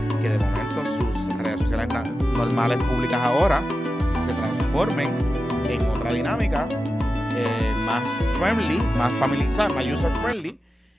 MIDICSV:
0, 0, Header, 1, 8, 480
1, 0, Start_track
1, 0, Tempo, 600000
1, 1283, Time_signature, 4, 2, 24, 8
1, 8263, End_track
2, 0, Start_track
2, 0, Title_t, "Synth arpeggio sound"
2, 0, Program_c, 0, 84
2, 80, Note_on_c, 0, 73, 98
2, 127, Note_off_c, 0, 73, 0
2, 321, Note_on_c, 0, 81, 97
2, 367, Note_off_c, 0, 81, 0
2, 442, Note_on_c, 0, 81, 79
2, 488, Note_off_c, 0, 81, 0
2, 682, Note_on_c, 0, 73, 96
2, 728, Note_off_c, 0, 73, 0
2, 922, Note_on_c, 0, 81, 97
2, 968, Note_off_c, 0, 81, 0
2, 1043, Note_on_c, 0, 81, 75
2, 1088, Note_off_c, 0, 81, 0
2, 1283, Note_on_c, 0, 71, 101
2, 1328, Note_off_c, 0, 71, 0
2, 1521, Note_on_c, 0, 79, 106
2, 1567, Note_off_c, 0, 79, 0
2, 1641, Note_on_c, 0, 79, 75
2, 1687, Note_off_c, 0, 79, 0
2, 1880, Note_on_c, 0, 71, 98
2, 1927, Note_off_c, 0, 71, 0
2, 2121, Note_on_c, 0, 79, 105
2, 2167, Note_off_c, 0, 79, 0
2, 2242, Note_on_c, 0, 79, 80
2, 2288, Note_off_c, 0, 79, 0
2, 2483, Note_on_c, 0, 71, 105
2, 2529, Note_off_c, 0, 71, 0
2, 2722, Note_on_c, 0, 79, 107
2, 2768, Note_off_c, 0, 79, 0
2, 2844, Note_on_c, 0, 79, 75
2, 2889, Note_off_c, 0, 79, 0
2, 3084, Note_on_c, 0, 71, 98
2, 3129, Note_off_c, 0, 71, 0
2, 3325, Note_on_c, 0, 79, 101
2, 3369, Note_off_c, 0, 79, 0
2, 3445, Note_on_c, 0, 79, 75
2, 3490, Note_off_c, 0, 79, 0
2, 3684, Note_on_c, 0, 71, 108
2, 3729, Note_off_c, 0, 71, 0
2, 3922, Note_on_c, 0, 79, 98
2, 3968, Note_off_c, 0, 79, 0
2, 4040, Note_on_c, 0, 79, 79
2, 4087, Note_off_c, 0, 79, 0
2, 4280, Note_on_c, 0, 71, 99
2, 4327, Note_off_c, 0, 71, 0
2, 4519, Note_on_c, 0, 74, 77
2, 4597, Note_off_c, 0, 74, 0
2, 4641, Note_on_c, 0, 76, 106
2, 4718, Note_off_c, 0, 76, 0
2, 4762, Note_on_c, 0, 88, 75
2, 4838, Note_off_c, 0, 88, 0
2, 4881, Note_on_c, 0, 74, 100
2, 4996, Note_off_c, 0, 74, 0
2, 5120, Note_on_c, 0, 81, 105
2, 5167, Note_off_c, 0, 81, 0
2, 5241, Note_on_c, 0, 81, 73
2, 5287, Note_off_c, 0, 81, 0
2, 5362, Note_on_c, 0, 73, 98
2, 5408, Note_off_c, 0, 73, 0
2, 5723, Note_on_c, 0, 81, 95
2, 5768, Note_off_c, 0, 81, 0
2, 5845, Note_on_c, 0, 81, 75
2, 5889, Note_off_c, 0, 81, 0
2, 5962, Note_on_c, 0, 73, 102
2, 6008, Note_off_c, 0, 73, 0
2, 6322, Note_on_c, 0, 81, 109
2, 6368, Note_off_c, 0, 81, 0
2, 6444, Note_on_c, 0, 81, 76
2, 6489, Note_off_c, 0, 81, 0
2, 6563, Note_on_c, 0, 73, 104
2, 6609, Note_off_c, 0, 73, 0
2, 6924, Note_on_c, 0, 81, 112
2, 6969, Note_off_c, 0, 81, 0
2, 7043, Note_on_c, 0, 81, 81
2, 7088, Note_off_c, 0, 81, 0
2, 7163, Note_on_c, 0, 73, 101
2, 7209, Note_off_c, 0, 73, 0
2, 7522, Note_on_c, 0, 81, 104
2, 7568, Note_off_c, 0, 81, 0
2, 7640, Note_on_c, 0, 81, 72
2, 7687, Note_off_c, 0, 81, 0
2, 7759, Note_on_c, 0, 73, 103
2, 7807, Note_off_c, 0, 73, 0
2, 8120, Note_on_c, 0, 81, 95
2, 8167, Note_off_c, 0, 81, 0
2, 8263, End_track
3, 0, Start_track
3, 0, Title_t, "Viola"
3, 0, Program_c, 1, 41
3, 0, Note_on_c, 1, 66, 99
3, 320, Note_off_c, 1, 66, 0
3, 325, Note_on_c, 1, 69, 99
3, 1012, Note_off_c, 1, 69, 0
3, 1759, Note_on_c, 1, 67, 106
3, 2245, Note_on_c, 1, 71, 124
3, 2257, Note_off_c, 1, 67, 0
3, 2958, Note_on_c, 1, 67, 103
3, 2970, Note_off_c, 1, 71, 0
3, 3201, Note_on_c, 1, 62, 107
3, 3213, Note_off_c, 1, 67, 0
3, 3679, Note_on_c, 1, 64, 89
3, 3691, Note_off_c, 1, 62, 0
3, 4161, Note_on_c, 1, 67, 98
3, 4173, Note_off_c, 1, 64, 0
3, 4882, Note_off_c, 1, 67, 0
3, 5599, Note_on_c, 1, 69, 107
3, 6077, Note_on_c, 1, 71, 127
3, 6089, Note_off_c, 1, 69, 0
3, 6797, Note_on_c, 1, 69, 106
3, 6809, Note_off_c, 1, 71, 0
3, 7037, Note_on_c, 1, 64, 111
3, 7049, Note_off_c, 1, 69, 0
3, 7519, Note_on_c, 1, 66, 99
3, 7531, Note_off_c, 1, 64, 0
3, 7993, Note_off_c, 1, 66, 0
3, 7998, Note_on_c, 1, 69, 107
3, 8263, Note_off_c, 1, 69, 0
3, 8263, End_track
4, 0, Start_track
4, 0, Title_t, "Felt piano"
4, 0, Program_c, 2, 0
4, 84, Note_on_c, 2, 61, 80
4, 159, Note_off_c, 2, 61, 0
4, 204, Note_on_c, 2, 61, 73
4, 279, Note_off_c, 2, 61, 0
4, 322, Note_on_c, 2, 62, 89
4, 397, Note_off_c, 2, 62, 0
4, 442, Note_on_c, 2, 66, 73
4, 518, Note_off_c, 2, 66, 0
4, 564, Note_on_c, 2, 61, 80
4, 639, Note_off_c, 2, 61, 0
4, 682, Note_on_c, 2, 62, 75
4, 757, Note_off_c, 2, 62, 0
4, 804, Note_on_c, 2, 66, 84
4, 879, Note_off_c, 2, 66, 0
4, 922, Note_on_c, 2, 62, 78
4, 998, Note_off_c, 2, 62, 0
4, 1044, Note_on_c, 2, 62, 81
4, 1118, Note_off_c, 2, 62, 0
4, 1164, Note_on_c, 2, 61, 79
4, 1238, Note_off_c, 2, 61, 0
4, 1283, Note_on_c, 2, 62, 86
4, 1358, Note_off_c, 2, 62, 0
4, 1403, Note_on_c, 2, 59, 79
4, 1478, Note_off_c, 2, 59, 0
4, 1523, Note_on_c, 2, 61, 82
4, 1598, Note_off_c, 2, 61, 0
4, 1642, Note_on_c, 2, 62, 76
4, 1717, Note_off_c, 2, 62, 0
4, 1764, Note_on_c, 2, 61, 83
4, 1839, Note_off_c, 2, 61, 0
4, 1884, Note_on_c, 2, 62, 80
4, 1959, Note_off_c, 2, 62, 0
4, 2002, Note_on_c, 2, 61, 80
4, 2077, Note_off_c, 2, 61, 0
4, 2123, Note_on_c, 2, 61, 74
4, 2198, Note_off_c, 2, 61, 0
4, 2242, Note_on_c, 2, 62, 89
4, 2317, Note_off_c, 2, 62, 0
4, 2361, Note_on_c, 2, 64, 78
4, 2437, Note_off_c, 2, 64, 0
4, 2482, Note_on_c, 2, 59, 75
4, 2557, Note_off_c, 2, 59, 0
4, 2604, Note_on_c, 2, 62, 81
4, 2679, Note_off_c, 2, 62, 0
4, 2722, Note_on_c, 2, 66, 90
4, 2797, Note_off_c, 2, 66, 0
4, 2841, Note_on_c, 2, 64, 78
4, 2917, Note_off_c, 2, 64, 0
4, 2962, Note_on_c, 2, 64, 80
4, 3037, Note_off_c, 2, 64, 0
4, 3082, Note_on_c, 2, 62, 76
4, 3158, Note_off_c, 2, 62, 0
4, 3200, Note_on_c, 2, 62, 89
4, 3276, Note_off_c, 2, 62, 0
4, 3321, Note_on_c, 2, 59, 78
4, 3397, Note_off_c, 2, 59, 0
4, 3439, Note_on_c, 2, 61, 84
4, 3515, Note_off_c, 2, 61, 0
4, 3559, Note_on_c, 2, 62, 74
4, 3635, Note_off_c, 2, 62, 0
4, 3680, Note_on_c, 2, 61, 81
4, 3756, Note_off_c, 2, 61, 0
4, 3800, Note_on_c, 2, 62, 76
4, 3876, Note_off_c, 2, 62, 0
4, 3920, Note_on_c, 2, 61, 77
4, 3996, Note_off_c, 2, 61, 0
4, 4042, Note_on_c, 2, 61, 68
4, 4117, Note_off_c, 2, 61, 0
4, 4158, Note_on_c, 2, 62, 93
4, 4235, Note_off_c, 2, 62, 0
4, 4281, Note_on_c, 2, 64, 72
4, 4356, Note_off_c, 2, 64, 0
4, 4402, Note_on_c, 2, 59, 74
4, 4477, Note_off_c, 2, 59, 0
4, 4521, Note_on_c, 2, 62, 74
4, 4597, Note_off_c, 2, 62, 0
4, 4642, Note_on_c, 2, 66, 86
4, 4717, Note_off_c, 2, 66, 0
4, 4760, Note_on_c, 2, 64, 77
4, 4836, Note_off_c, 2, 64, 0
4, 4879, Note_on_c, 2, 64, 75
4, 4956, Note_off_c, 2, 64, 0
4, 4998, Note_on_c, 2, 62, 77
4, 5075, Note_off_c, 2, 62, 0
4, 5120, Note_on_c, 2, 61, 90
4, 5196, Note_off_c, 2, 61, 0
4, 5241, Note_on_c, 2, 59, 76
4, 5316, Note_off_c, 2, 59, 0
4, 5360, Note_on_c, 2, 61, 82
4, 5436, Note_off_c, 2, 61, 0
4, 5480, Note_on_c, 2, 62, 77
4, 5556, Note_off_c, 2, 62, 0
4, 5600, Note_on_c, 2, 61, 82
4, 5676, Note_off_c, 2, 61, 0
4, 5719, Note_on_c, 2, 62, 74
4, 5796, Note_off_c, 2, 62, 0
4, 5840, Note_on_c, 2, 61, 77
4, 5916, Note_off_c, 2, 61, 0
4, 5960, Note_on_c, 2, 59, 70
4, 6036, Note_off_c, 2, 59, 0
4, 6081, Note_on_c, 2, 61, 90
4, 6157, Note_off_c, 2, 61, 0
4, 6200, Note_on_c, 2, 64, 77
4, 6276, Note_off_c, 2, 64, 0
4, 6319, Note_on_c, 2, 59, 73
4, 6395, Note_off_c, 2, 59, 0
4, 6440, Note_on_c, 2, 61, 76
4, 6516, Note_off_c, 2, 61, 0
4, 6560, Note_on_c, 2, 64, 89
4, 6636, Note_off_c, 2, 64, 0
4, 6679, Note_on_c, 2, 61, 78
4, 6755, Note_off_c, 2, 61, 0
4, 6802, Note_on_c, 2, 61, 73
4, 6877, Note_off_c, 2, 61, 0
4, 6921, Note_on_c, 2, 59, 80
4, 6996, Note_off_c, 2, 59, 0
4, 7041, Note_on_c, 2, 61, 92
4, 7117, Note_off_c, 2, 61, 0
4, 7160, Note_on_c, 2, 59, 76
4, 7236, Note_off_c, 2, 59, 0
4, 7280, Note_on_c, 2, 61, 79
4, 7356, Note_off_c, 2, 61, 0
4, 7400, Note_on_c, 2, 62, 80
4, 7476, Note_off_c, 2, 62, 0
4, 7521, Note_on_c, 2, 61, 82
4, 7597, Note_off_c, 2, 61, 0
4, 7639, Note_on_c, 2, 62, 80
4, 7715, Note_off_c, 2, 62, 0
4, 7759, Note_on_c, 2, 61, 79
4, 7835, Note_off_c, 2, 61, 0
4, 7878, Note_on_c, 2, 59, 78
4, 7954, Note_off_c, 2, 59, 0
4, 7998, Note_on_c, 2, 61, 97
4, 8074, Note_off_c, 2, 61, 0
4, 8119, Note_on_c, 2, 64, 74
4, 8195, Note_off_c, 2, 64, 0
4, 8239, Note_on_c, 2, 59, 79
4, 8263, Note_off_c, 2, 59, 0
4, 8263, End_track
5, 0, Start_track
5, 0, Title_t, "String quartet"
5, 0, Program_c, 3, 48
5, 0, Note_on_c, 3, 50, 74
5, 0, Note_on_c, 3, 57, 91
5, 0, Note_on_c, 3, 73, 83
5, 0, Note_on_c, 3, 78, 78
5, 1281, Note_off_c, 3, 78, 0
5, 1282, Note_off_c, 3, 50, 0
5, 1283, Note_off_c, 3, 73, 0
5, 1284, Note_off_c, 3, 57, 0
5, 1285, Note_on_c, 3, 52, 90
5, 1541, Note_on_c, 3, 59, 91
5, 1944, Note_on_c, 3, 76, 80
5, 2470, Note_on_c, 3, 74, 82
5, 5121, Note_on_c, 3, 45, 85
5, 5123, Note_off_c, 3, 74, 0
5, 5124, Note_off_c, 3, 52, 0
5, 5658, Note_on_c, 3, 57, 90
5, 6173, Note_on_c, 3, 73, 94
5, 6417, Note_off_c, 3, 59, 0
5, 8263, Note_off_c, 3, 45, 0
5, 8263, Note_off_c, 3, 57, 0
5, 8263, Note_off_c, 3, 73, 0
5, 8263, Note_off_c, 3, 76, 0
5, 8263, End_track
6, 0, Start_track
6, 0, Title_t, "Cello section"
6, 0, Program_c, 4, 48
6, 0, Note_on_c, 4, 45, 99
6, 744, Note_off_c, 4, 45, 0
6, 802, Note_on_c, 4, 42, 88
6, 1224, Note_off_c, 4, 42, 0
6, 1283, Note_on_c, 4, 40, 98
6, 1584, Note_off_c, 4, 40, 0
6, 1644, Note_on_c, 4, 47, 108
6, 2665, Note_off_c, 4, 47, 0
6, 3203, Note_on_c, 4, 40, 98
6, 3505, Note_off_c, 4, 40, 0
6, 3563, Note_on_c, 4, 47, 100
6, 4402, Note_on_c, 4, 38, 102
6, 4585, Note_off_c, 4, 47, 0
6, 4644, Note_on_c, 4, 47, 106
6, 5064, Note_off_c, 4, 38, 0
6, 5065, Note_off_c, 4, 47, 0
6, 5123, Note_on_c, 4, 45, 102
6, 6265, Note_off_c, 4, 45, 0
6, 6563, Note_on_c, 4, 40, 96
6, 6985, Note_off_c, 4, 40, 0
6, 7042, Note_on_c, 4, 45, 106
6, 7344, Note_off_c, 4, 45, 0
6, 7400, Note_on_c, 4, 40, 102
6, 8263, Note_off_c, 4, 40, 0
6, 8263, End_track
7, 0, Start_track
7, 0, Title_t, "Percussion blips"
7, 82, Note_on_c, 9, 77, 69
7, 162, Note_off_c, 9, 77, 0
7, 445, Note_on_c, 9, 77, 63
7, 525, Note_off_c, 9, 77, 0
7, 805, Note_on_c, 9, 77, 69
7, 885, Note_off_c, 9, 77, 0
7, 1162, Note_on_c, 9, 77, 62
7, 1242, Note_off_c, 9, 77, 0
7, 1523, Note_on_c, 9, 77, 65
7, 1603, Note_off_c, 9, 77, 0
7, 1883, Note_on_c, 9, 77, 62
7, 1963, Note_off_c, 9, 77, 0
7, 2242, Note_on_c, 9, 77, 63
7, 2322, Note_off_c, 9, 77, 0
7, 2602, Note_on_c, 9, 77, 63
7, 2682, Note_off_c, 9, 77, 0
7, 2962, Note_on_c, 9, 77, 66
7, 3042, Note_off_c, 9, 77, 0
7, 3319, Note_on_c, 9, 77, 64
7, 3399, Note_off_c, 9, 77, 0
7, 3679, Note_on_c, 9, 77, 65
7, 3759, Note_off_c, 9, 77, 0
7, 4040, Note_on_c, 9, 77, 64
7, 4120, Note_off_c, 9, 77, 0
7, 4401, Note_on_c, 9, 77, 67
7, 4481, Note_off_c, 9, 77, 0
7, 4763, Note_on_c, 9, 77, 67
7, 4843, Note_off_c, 9, 77, 0
7, 5246, Note_on_c, 9, 77, 63
7, 5326, Note_off_c, 9, 77, 0
7, 5604, Note_on_c, 9, 77, 60
7, 5684, Note_off_c, 9, 77, 0
7, 5966, Note_on_c, 9, 77, 64
7, 6046, Note_off_c, 9, 77, 0
7, 6323, Note_on_c, 9, 77, 62
7, 6403, Note_off_c, 9, 77, 0
7, 6682, Note_on_c, 9, 77, 64
7, 6762, Note_off_c, 9, 77, 0
7, 7041, Note_on_c, 9, 77, 65
7, 7121, Note_off_c, 9, 77, 0
7, 7398, Note_on_c, 9, 77, 60
7, 7478, Note_off_c, 9, 77, 0
7, 7758, Note_on_c, 9, 77, 66
7, 7838, Note_off_c, 9, 77, 0
7, 8121, Note_on_c, 9, 77, 58
7, 8201, Note_off_c, 9, 77, 0
7, 8263, End_track
8, 0, Start_track
8, 0, Title_t, "Drums"
8, 82, Note_on_c, 9, 42, 83
8, 162, Note_off_c, 9, 42, 0
8, 204, Note_on_c, 9, 42, 44
8, 284, Note_off_c, 9, 42, 0
8, 323, Note_on_c, 9, 36, 103
8, 326, Note_on_c, 9, 42, 30
8, 403, Note_off_c, 9, 36, 0
8, 406, Note_off_c, 9, 42, 0
8, 564, Note_on_c, 9, 42, 79
8, 644, Note_off_c, 9, 42, 0
8, 686, Note_on_c, 9, 42, 44
8, 766, Note_off_c, 9, 42, 0
8, 804, Note_on_c, 9, 36, 110
8, 805, Note_on_c, 9, 42, 32
8, 884, Note_off_c, 9, 36, 0
8, 885, Note_off_c, 9, 42, 0
8, 1044, Note_on_c, 9, 42, 72
8, 1124, Note_off_c, 9, 42, 0
8, 1162, Note_on_c, 9, 42, 43
8, 1242, Note_off_c, 9, 42, 0
8, 1283, Note_on_c, 9, 36, 110
8, 1284, Note_on_c, 9, 42, 34
8, 1363, Note_off_c, 9, 36, 0
8, 1364, Note_off_c, 9, 42, 0
8, 1523, Note_on_c, 9, 42, 72
8, 1603, Note_off_c, 9, 42, 0
8, 1642, Note_on_c, 9, 42, 41
8, 1722, Note_off_c, 9, 42, 0
8, 1762, Note_on_c, 9, 42, 31
8, 1763, Note_on_c, 9, 36, 112
8, 1842, Note_off_c, 9, 42, 0
8, 1843, Note_off_c, 9, 36, 0
8, 2003, Note_on_c, 9, 42, 80
8, 2083, Note_off_c, 9, 42, 0
8, 2123, Note_on_c, 9, 42, 45
8, 2203, Note_off_c, 9, 42, 0
8, 2242, Note_on_c, 9, 42, 29
8, 2243, Note_on_c, 9, 36, 102
8, 2322, Note_off_c, 9, 42, 0
8, 2323, Note_off_c, 9, 36, 0
8, 2482, Note_on_c, 9, 42, 78
8, 2562, Note_off_c, 9, 42, 0
8, 2602, Note_on_c, 9, 42, 42
8, 2682, Note_off_c, 9, 42, 0
8, 2723, Note_on_c, 9, 36, 109
8, 2724, Note_on_c, 9, 42, 35
8, 2803, Note_off_c, 9, 36, 0
8, 2804, Note_off_c, 9, 42, 0
8, 2962, Note_on_c, 9, 42, 73
8, 3042, Note_off_c, 9, 42, 0
8, 3082, Note_on_c, 9, 42, 40
8, 3162, Note_off_c, 9, 42, 0
8, 3200, Note_on_c, 9, 42, 34
8, 3203, Note_on_c, 9, 36, 107
8, 3280, Note_off_c, 9, 42, 0
8, 3283, Note_off_c, 9, 36, 0
8, 3438, Note_on_c, 9, 42, 71
8, 3518, Note_off_c, 9, 42, 0
8, 3559, Note_on_c, 9, 42, 41
8, 3639, Note_off_c, 9, 42, 0
8, 3679, Note_on_c, 9, 42, 32
8, 3683, Note_on_c, 9, 36, 111
8, 3759, Note_off_c, 9, 42, 0
8, 3763, Note_off_c, 9, 36, 0
8, 3921, Note_on_c, 9, 42, 77
8, 4001, Note_off_c, 9, 42, 0
8, 4040, Note_on_c, 9, 42, 47
8, 4120, Note_off_c, 9, 42, 0
8, 4161, Note_on_c, 9, 42, 29
8, 4163, Note_on_c, 9, 36, 100
8, 4241, Note_off_c, 9, 42, 0
8, 4243, Note_off_c, 9, 36, 0
8, 4401, Note_on_c, 9, 42, 80
8, 4481, Note_off_c, 9, 42, 0
8, 4522, Note_on_c, 9, 42, 43
8, 4602, Note_off_c, 9, 42, 0
8, 4641, Note_on_c, 9, 42, 33
8, 4644, Note_on_c, 9, 36, 111
8, 4721, Note_off_c, 9, 42, 0
8, 4724, Note_off_c, 9, 36, 0
8, 4882, Note_on_c, 9, 42, 75
8, 4962, Note_off_c, 9, 42, 0
8, 5003, Note_on_c, 9, 42, 42
8, 5083, Note_off_c, 9, 42, 0
8, 5123, Note_on_c, 9, 36, 102
8, 5124, Note_on_c, 9, 42, 32
8, 5203, Note_off_c, 9, 36, 0
8, 5204, Note_off_c, 9, 42, 0
8, 5364, Note_on_c, 9, 42, 73
8, 5444, Note_off_c, 9, 42, 0
8, 5485, Note_on_c, 9, 42, 42
8, 5565, Note_off_c, 9, 42, 0
8, 5604, Note_on_c, 9, 36, 102
8, 5604, Note_on_c, 9, 42, 31
8, 5684, Note_off_c, 9, 36, 0
8, 5684, Note_off_c, 9, 42, 0
8, 5845, Note_on_c, 9, 42, 80
8, 5925, Note_off_c, 9, 42, 0
8, 5966, Note_on_c, 9, 42, 43
8, 6046, Note_off_c, 9, 42, 0
8, 6084, Note_on_c, 9, 36, 106
8, 6085, Note_on_c, 9, 42, 30
8, 6164, Note_off_c, 9, 36, 0
8, 6165, Note_off_c, 9, 42, 0
8, 6323, Note_on_c, 9, 42, 72
8, 6403, Note_off_c, 9, 42, 0
8, 6442, Note_on_c, 9, 42, 41
8, 6522, Note_off_c, 9, 42, 0
8, 6563, Note_on_c, 9, 36, 106
8, 6563, Note_on_c, 9, 42, 31
8, 6643, Note_off_c, 9, 36, 0
8, 6643, Note_off_c, 9, 42, 0
8, 6801, Note_on_c, 9, 42, 72
8, 6881, Note_off_c, 9, 42, 0
8, 6922, Note_on_c, 9, 42, 37
8, 7002, Note_off_c, 9, 42, 0
8, 7041, Note_on_c, 9, 42, 30
8, 7042, Note_on_c, 9, 36, 106
8, 7121, Note_off_c, 9, 42, 0
8, 7122, Note_off_c, 9, 36, 0
8, 7279, Note_on_c, 9, 42, 69
8, 7359, Note_off_c, 9, 42, 0
8, 7398, Note_on_c, 9, 42, 39
8, 7478, Note_off_c, 9, 42, 0
8, 7518, Note_on_c, 9, 42, 31
8, 7522, Note_on_c, 9, 36, 109
8, 7598, Note_off_c, 9, 42, 0
8, 7602, Note_off_c, 9, 36, 0
8, 7758, Note_on_c, 9, 42, 72
8, 7838, Note_off_c, 9, 42, 0
8, 7880, Note_on_c, 9, 42, 42
8, 7960, Note_off_c, 9, 42, 0
8, 8000, Note_on_c, 9, 42, 30
8, 8002, Note_on_c, 9, 36, 101
8, 8080, Note_off_c, 9, 42, 0
8, 8082, Note_off_c, 9, 36, 0
8, 8263, End_track
0, 0, End_of_file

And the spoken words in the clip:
que de momento sus redes sociales normales públicas ahora se transformen en otra dinámica eh, más friendly, más family, o más user friendly,